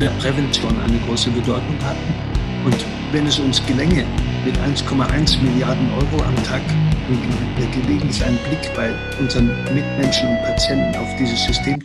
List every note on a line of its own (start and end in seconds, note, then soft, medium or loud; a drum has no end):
0.00 0.22 G1 loud
0.00 0.22 G2 medium
0.00 0.22 D3 loud
0.24 0.66 F#1 medium
0.24 0.69 F#2 medium
0.24 0.69 C#3 medium
0.24 0.69 F#3 medium
0.52 crash medium
0.70 0.87 C#1 loud
0.70 0.87 C#2 medium
0.70 0.87 G#2 loud
0.70 kick loud
0.89 2.03 C#1 loud
0.89 2.06 C#2 loud
0.89 2.06 G#2 loud
0.89 2.06 C#3 loud
0.89 kick loud
0.89 crash medium
1.44 crash medium
1.81 crash medium
2.07 2.33 C#1 medium
2.07 2.32 C#2 medium
2.07 2.33 G#2 medium
2.33 2.69 B1 medium
2.33 2.69 B2 medium
2.33 2.69 F#3 loud
2.33 2.70 B3 medium
2.33 kick loud
2.33 crash soft
2.70 3.86 C#1 loud
2.70 3.88 C#2 loud
2.70 3.88 G#2 loud
2.70 3.88 C#3 loud
2.70 snare loud
2.70 crash medium
3.27 crash medium
3.64 crash medium
3.91 4.16 F#1 loud
3.91 4.16 F#2 medium
3.91 4.16 C#3 medium
3.91 kick loud
4.18 4.52 B1 loud
4.18 4.53 B2 loud
4.18 4.53 F#3 loud
4.18 4.53 B3 loud
4.18 kick loud
4.18 crash medium
4.54 5.05 F#1 loud
4.54 5.08 F#2 loud
4.54 5.08 C#3 loud
4.54 5.08 F#3 loud
4.54 kick loud
4.54 crash medium
5.09 5.26 B1 medium
5.09 5.27 B2 medium
5.09 5.27 F#3 medium
5.09 kick loud
5.09 crash medium
5.28 5.45 E1 loud
5.28 5.45 E2 loud
5.28 5.45 B2 loud
5.28 kick loud
5.46 5.97 G#1 loud
5.46 5.99 G#2 medium
5.46 6.00 D#3 loud
5.46 6.00 G#3 loud
5.46 crash medium
6.00 6.18 G1 medium
6.00 6.18 G2 loud
6.00 6.18 D3 loud
6.00 kick loud
6.00 crash medium
6.19 6.36 E1 medium
6.19 6.37 E2 medium
6.19 6.37 B2 loud
6.19 kick loud
6.36 6.63 F#1 loud
6.36 6.63 F#2 loud
6.36 6.64 C#3 loud
6.36 snare loud
6.36 crash medium
6.64 6.90 G#1 medium
6.64 6.90 G#2 medium
6.64 6.90 D#3 loud
6.92 7.26 C#1 medium
6.92 7.28 C#2 medium
6.92 7.28 G#2 medium
6.92 7.28 C#3 medium
6.92 kick loud
6.92 crash medium
7.12 snare soft
7.28 7.54 G1 medium
7.28 7.54 G2 medium
7.28 7.55 D3 loud
7.28 snare medium
7.55 7.98 F#1 medium
7.55 8.00 F#2 medium
7.55 8.01 C#3 medium
7.55 8.01 F#3 loud
7.55 high tom medium
7.84 mid tom medium
8.01 8.19 C#1 loud
8.01 8.19 C#2 medium
8.01 8.19 G#2 loud
8.01 floor tom medium
8.20 9.35 C#1 medium
8.20 8.75 C#5 medium
8.20 kick loud
8.20 crash loud
8.75 9.67 B4 medium
8.75 ride medium
9.12 ride medium
9.39 9.99 B1 medium
9.39 kick loud
9.66 10.05 C#5 medium
9.66 ride medium
10.03 10.55 C#1 medium
10.03 10.95 E5 medium
10.03 snare loud
10.03 ride medium
10.57 11.46 F#1 medium
10.57 kick loud
10.57 ride medium
10.93 11.76 F#5 loud
10.93 ride loud
11.48 11.76 B1 loud
11.48 kick loud
11.48 ride medium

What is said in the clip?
der Prävention eine große Bedeutung hatten. Und wenn es uns gelänge, mit 1,1 Milliarden Euro am Tag ein, äh, gelegentlich einen Blick bei unseren Mitmenschen und Patienten auf dieses System